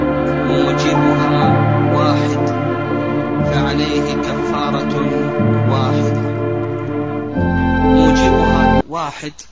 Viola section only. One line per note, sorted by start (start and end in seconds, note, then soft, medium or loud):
0.00 2.35 C4 soft
0.00 2.35 F4 medium
2.39 2.88 C4 soft
2.39 3.37 F4 soft
2.89 3.38 A#3 soft
3.39 7.15 A3 soft
3.39 7.11 F4 soft
7.34 8.81 A3 soft